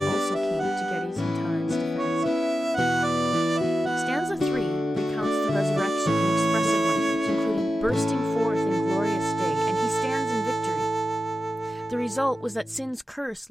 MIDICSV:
0, 0, Header, 1, 3, 480
1, 0, Start_track
1, 0, Key_signature, 3, "major"
1, 0, Tempo, 540541
1, 1035, Time_signature, 3, 2, 24, 8
1, 4394, Tempo, 567644
1, 5834, Tempo, 628272
1, 6794, Tempo, 662983
1, 10842, End_track
2, 0, Start_track
2, 0, Title_t, "Harmonica"
2, 0, Program_c, 0, 22
2, 0, Note_on_c, 0, 74, 94
2, 305, Note_on_c, 0, 76, 75
2, 318, Note_off_c, 0, 74, 0
2, 538, Note_on_c, 0, 78, 74
2, 551, Note_off_c, 0, 76, 0
2, 907, Note_off_c, 0, 78, 0
2, 1755, Note_on_c, 0, 73, 68
2, 1991, Note_on_c, 0, 76, 87
2, 2004, Note_off_c, 0, 73, 0
2, 2450, Note_on_c, 0, 78, 104
2, 2463, Note_off_c, 0, 76, 0
2, 2700, Note_on_c, 0, 74, 89
2, 2713, Note_off_c, 0, 78, 0
2, 3180, Note_on_c, 0, 76, 73
2, 3193, Note_off_c, 0, 74, 0
2, 3428, Note_on_c, 0, 78, 74
2, 3441, Note_off_c, 0, 76, 0
2, 3790, Note_off_c, 0, 78, 0
2, 4617, Note_on_c, 0, 74, 76
2, 4858, Note_on_c, 0, 76, 90
2, 4871, Note_off_c, 0, 74, 0
2, 5098, Note_on_c, 0, 74, 85
2, 5110, Note_off_c, 0, 76, 0
2, 5355, Note_on_c, 0, 73, 98
2, 5368, Note_off_c, 0, 74, 0
2, 6551, Note_off_c, 0, 73, 0
2, 6789, Note_on_c, 0, 69, 83
2, 10222, Note_off_c, 0, 69, 0
2, 10842, End_track
3, 0, Start_track
3, 0, Title_t, "Steel-string acoustic guitar"
3, 0, Program_c, 1, 25
3, 78, Note_on_c, 1, 55, 57
3, 92, Note_on_c, 1, 59, 50
3, 95, Note_on_c, 1, 62, 57
3, 106, Note_on_c, 1, 67, 53
3, 538, Note_off_c, 1, 55, 0
3, 548, Note_on_c, 1, 55, 54
3, 549, Note_off_c, 1, 59, 0
3, 549, Note_off_c, 1, 62, 0
3, 552, Note_on_c, 1, 59, 51
3, 560, Note_on_c, 1, 62, 49
3, 565, Note_off_c, 1, 67, 0
3, 576, Note_on_c, 1, 67, 51
3, 1031, Note_on_c, 1, 45, 70
3, 1032, Note_off_c, 1, 55, 0
3, 1037, Note_off_c, 1, 62, 0
3, 1045, Note_off_c, 1, 67, 0
3, 1046, Note_on_c, 1, 52, 73
3, 1047, Note_off_c, 1, 59, 0
3, 1048, Note_on_c, 1, 61, 76
3, 1050, Note_on_c, 1, 59, 67
3, 1064, Note_on_c, 1, 64, 79
3, 1495, Note_off_c, 1, 52, 0
3, 1499, Note_on_c, 1, 52, 61
3, 1512, Note_off_c, 1, 59, 0
3, 1513, Note_off_c, 1, 45, 0
3, 1515, Note_on_c, 1, 59, 64
3, 1517, Note_off_c, 1, 61, 0
3, 1527, Note_off_c, 1, 64, 0
3, 1527, Note_on_c, 1, 61, 62
3, 1531, Note_on_c, 1, 64, 64
3, 1984, Note_off_c, 1, 52, 0
3, 1994, Note_on_c, 1, 52, 54
3, 1995, Note_off_c, 1, 59, 0
3, 2001, Note_off_c, 1, 61, 0
3, 2002, Note_off_c, 1, 64, 0
3, 2005, Note_on_c, 1, 59, 53
3, 2011, Note_on_c, 1, 61, 52
3, 2018, Note_on_c, 1, 64, 51
3, 2462, Note_on_c, 1, 40, 66
3, 2463, Note_off_c, 1, 59, 0
3, 2464, Note_off_c, 1, 52, 0
3, 2464, Note_on_c, 1, 47, 74
3, 2470, Note_off_c, 1, 64, 0
3, 2473, Note_on_c, 1, 59, 72
3, 2475, Note_on_c, 1, 52, 65
3, 2477, Note_off_c, 1, 61, 0
3, 2479, Note_on_c, 1, 66, 69
3, 2480, Note_on_c, 1, 64, 69
3, 2945, Note_off_c, 1, 52, 0
3, 2947, Note_off_c, 1, 40, 0
3, 2948, Note_off_c, 1, 47, 0
3, 2953, Note_off_c, 1, 59, 0
3, 2956, Note_on_c, 1, 52, 51
3, 2957, Note_off_c, 1, 64, 0
3, 2966, Note_on_c, 1, 59, 47
3, 2974, Note_on_c, 1, 64, 54
3, 2981, Note_off_c, 1, 66, 0
3, 2984, Note_on_c, 1, 66, 64
3, 3194, Note_off_c, 1, 52, 0
3, 3195, Note_off_c, 1, 66, 0
3, 3199, Note_off_c, 1, 59, 0
3, 3203, Note_off_c, 1, 64, 0
3, 3206, Note_on_c, 1, 66, 43
3, 3212, Note_on_c, 1, 64, 37
3, 3226, Note_on_c, 1, 59, 37
3, 3234, Note_on_c, 1, 52, 37
3, 3407, Note_off_c, 1, 52, 0
3, 3418, Note_on_c, 1, 52, 53
3, 3425, Note_off_c, 1, 59, 0
3, 3427, Note_off_c, 1, 64, 0
3, 3436, Note_on_c, 1, 59, 51
3, 3438, Note_on_c, 1, 64, 60
3, 3439, Note_off_c, 1, 66, 0
3, 3449, Note_on_c, 1, 66, 60
3, 3901, Note_off_c, 1, 52, 0
3, 3905, Note_on_c, 1, 50, 62
3, 3906, Note_off_c, 1, 66, 0
3, 3910, Note_off_c, 1, 59, 0
3, 3913, Note_on_c, 1, 57, 79
3, 3914, Note_off_c, 1, 64, 0
3, 3916, Note_on_c, 1, 66, 91
3, 3918, Note_on_c, 1, 62, 84
3, 4381, Note_off_c, 1, 50, 0
3, 4392, Note_on_c, 1, 50, 54
3, 4396, Note_off_c, 1, 62, 0
3, 4396, Note_off_c, 1, 66, 0
3, 4403, Note_off_c, 1, 57, 0
3, 4406, Note_on_c, 1, 57, 61
3, 4412, Note_on_c, 1, 62, 59
3, 4412, Note_on_c, 1, 66, 64
3, 4619, Note_off_c, 1, 66, 0
3, 4624, Note_off_c, 1, 50, 0
3, 4629, Note_on_c, 1, 66, 45
3, 4632, Note_off_c, 1, 57, 0
3, 4632, Note_off_c, 1, 62, 0
3, 4642, Note_on_c, 1, 62, 40
3, 4655, Note_on_c, 1, 57, 34
3, 4853, Note_on_c, 1, 50, 57
3, 4858, Note_off_c, 1, 57, 0
3, 4862, Note_off_c, 1, 66, 0
3, 4865, Note_off_c, 1, 62, 0
3, 4868, Note_on_c, 1, 57, 58
3, 4876, Note_on_c, 1, 62, 61
3, 4884, Note_on_c, 1, 66, 61
3, 5075, Note_off_c, 1, 66, 0
3, 5085, Note_on_c, 1, 66, 42
3, 5087, Note_off_c, 1, 62, 0
3, 5094, Note_off_c, 1, 50, 0
3, 5097, Note_on_c, 1, 62, 36
3, 5101, Note_off_c, 1, 57, 0
3, 5116, Note_on_c, 1, 57, 32
3, 5332, Note_off_c, 1, 66, 0
3, 5334, Note_on_c, 1, 45, 70
3, 5335, Note_off_c, 1, 57, 0
3, 5338, Note_off_c, 1, 62, 0
3, 5340, Note_on_c, 1, 52, 71
3, 5345, Note_on_c, 1, 57, 70
3, 5348, Note_on_c, 1, 61, 80
3, 5355, Note_on_c, 1, 64, 66
3, 5810, Note_off_c, 1, 52, 0
3, 5820, Note_on_c, 1, 52, 46
3, 5826, Note_off_c, 1, 57, 0
3, 5829, Note_off_c, 1, 61, 0
3, 5831, Note_off_c, 1, 45, 0
3, 5836, Note_on_c, 1, 57, 54
3, 5839, Note_on_c, 1, 61, 56
3, 5841, Note_off_c, 1, 64, 0
3, 5856, Note_on_c, 1, 64, 56
3, 6058, Note_off_c, 1, 52, 0
3, 6060, Note_off_c, 1, 64, 0
3, 6066, Note_off_c, 1, 57, 0
3, 6067, Note_off_c, 1, 61, 0
3, 6070, Note_on_c, 1, 64, 45
3, 6081, Note_on_c, 1, 61, 40
3, 6086, Note_on_c, 1, 57, 38
3, 6298, Note_on_c, 1, 52, 57
3, 6301, Note_off_c, 1, 57, 0
3, 6304, Note_off_c, 1, 64, 0
3, 6307, Note_off_c, 1, 61, 0
3, 6310, Note_on_c, 1, 57, 59
3, 6316, Note_on_c, 1, 61, 57
3, 6325, Note_on_c, 1, 64, 62
3, 6532, Note_off_c, 1, 64, 0
3, 6541, Note_on_c, 1, 64, 42
3, 6542, Note_off_c, 1, 52, 0
3, 6548, Note_off_c, 1, 57, 0
3, 6548, Note_off_c, 1, 61, 0
3, 6557, Note_on_c, 1, 61, 43
3, 6563, Note_on_c, 1, 57, 33
3, 6777, Note_on_c, 1, 45, 70
3, 6792, Note_off_c, 1, 64, 0
3, 6800, Note_off_c, 1, 61, 0
3, 6801, Note_on_c, 1, 52, 57
3, 6802, Note_off_c, 1, 57, 0
3, 6813, Note_on_c, 1, 57, 71
3, 6829, Note_on_c, 1, 61, 73
3, 6840, Note_on_c, 1, 64, 79
3, 10393, Note_off_c, 1, 45, 0
3, 10415, Note_off_c, 1, 52, 0
3, 10427, Note_off_c, 1, 57, 0
3, 10443, Note_off_c, 1, 61, 0
3, 10455, Note_off_c, 1, 64, 0
3, 10842, End_track
0, 0, End_of_file